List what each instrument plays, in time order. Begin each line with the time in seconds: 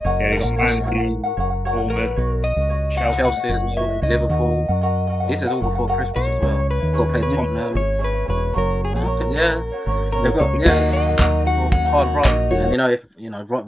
Already playing: electric slide guitar D#5
0.04 fingered electric bass F#1, ukulele F#4 A#4 C#5 F#5
0.32 electric slide guitar A#4
0.43 fingered electric bass A#1, ukulele F#4 A#4 F#5
0.56 ukulele F#4 A#4 C#5 F#5
0.84 ukulele F#4 A#4 C#5 F#5
0.98 ukulele F#4 A#4 F#5
1.24 ukulele F#4 A#4 F#5
1.37 fingered electric bass F#1, ukulele F#4 A#4 C#5 F#5
1.50 ukulele F#4 A#4 F#5
1.65 ukulele F#4 A#4 C#5 F#5
1.77 ukulele F#4 A#4 F#5
1.89 fingered electric bass A#1, ukulele F#4 A#4 C#5 F#5, electric slide guitar B4
2.16 fingered electric bass B1, ukulele F#4 B4 C#5 D#5
2.30 electric slide guitar A#4
2.44 electric slide guitar D#5
2.56 fingered electric bass C#2, ukulele F#4 B4 D#5
2.69 ukulele F#4 B4 C#5 D#5
2.95 ukulele F#4 B4 C#5 D#5, electric slide guitar F#5
3.25 electric slide guitar F#5
3.37 ukulele F#4 B4 D#5
3.49 fingered electric bass F#1, ukulele F#4 B4 C#5 D#5
3.77 ukulele F#4 B4 C#5 D#5, electric slide guitar E5
3.89 ukulele F#4 B4 D#5
4.02 fingered electric bass C#2, ukulele F#4 B4 C#5 D#5, electric slide guitar D#5
4.29 fingered electric bass D#2, ukulele F#4 A#4 D#5 F#5
4.68 fingered electric bass F#2, ukulele F#4 A#4 F#5
4.81 ukulele F#4 A#4 D#5 F#5
5.07 ukulele F#4 A#4 D#5 F#5
5.20 ukulele F#4 A#4 F#5
5.47 ukulele F#4 A#4 F#5
5.61 fingered electric bass F#1, ukulele F#4 A#4 D#5 F#5
5.75 ukulele F#4 A#4 F#5
5.88 ukulele F#4 A#4 D#5 F#5
6.01 ukulele F#4 A#4 F#5
6.14 fingered electric bass B1, ukulele F#4 A#4 D#5 F#5, electric slide guitar C#5
6.40 fingered electric bass C#2, ukulele C#4 E4 G#4 C#5
6.71 electric slide guitar B4
6.80 fingered electric bass D#2, ukulele C#4 E4 C#5
6.93 ukulele C#4 E4 G#4 C#5
7.20 ukulele C#4 E4 G#4 C#5, electric slide guitar B4
7.58 ukulele C#4 E4 C#5
7.72 fingered electric bass G#1, ukulele C#4 E4 G#4 C#5
7.77 electric slide guitar C#5
7.99 ukulele C#4 E4 G#4 C#5
8.04 electric slide guitar B4
8.13 ukulele C#4 E4 C#5
8.25 fingered electric bass E1, ukulele C#4 E4 G#4 C#5
8.30 electric slide guitar B4
8.53 fingered electric bass F#1, ukulele C#4 F#4 A#4 C#5
8.58 electric slide guitar A#4
8.85 electric slide guitar G#4
8.92 fingered electric bass A#1, ukulele C#4 F#4 C#5
8.96 electric slide guitar A#4
9.05 ukulele C#4 F#4 A#4 C#5
9.32 ukulele C#4 F#4 A#4 C#5
9.72 ukulele C#4 F#4 C#5
9.86 fingered electric bass G#1, ukulele C#4 F#4 A#4 C#5
10.12 ukulele C#4 F#4 A#4 C#5, electric slide guitar A#4
10.26 ukulele C#4 F#4 C#5
10.40 fingered electric bass C#2, ukulele C#4 F#4 A#4 C#5, electric slide guitar C#5
10.64 fingered electric bass D#2, steel-string acoustic guitar F#3, felt piano D#4 F#4 A#4, ukulele F#4 D#5, electric slide guitar D#5, kick, crash
10.68 ukulele A#4 F#5, felt piano F#5
10.92 steel-string acoustic guitar A#3, ukulele F#4 A#4 D#5, electric slide guitar D#5
10.97 ukulele F#5
11.06 ukulele F#4 A#4 F#5
11.19 fingered electric bass D#2, steel-string acoustic guitar D#4, ukulele F#4 A#4 D#5 F#5, kick, clap
11.45 ukulele F#4 A#4 D#5 F#5, steel-string acoustic guitar F#4, electric slide guitar F#5
11.72 steel-string acoustic guitar C#4, electric slide guitar F#5, kick
11.85 steel-string acoustic guitar D#4, ukulele F#4 A#4 F#5
11.97 ukulele F#4 A#4 D#5 F#5, steel-string acoustic guitar F#4
12.23 fingered electric bass A#1, steel-string acoustic guitar D#4, ukulele F#4 A#4 D#5 F#5, electric slide guitar D#5, kick, clap
12.50 fingered electric bass E1, felt piano D#4 F#4 A#4 F#5, steel-string acoustic guitar F#4, electric slide guitar C#5
12.64 ukulele F#4 A#4 F#5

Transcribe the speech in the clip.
yeah, you got Man U, Bournemouth, Chelsea, Chelsea as well, Liverpool. Oh. This is all before Christmas as well. Got to play Tottenham. Okay, yeah, they've got yeah, they've got a hard run, and you know if you know if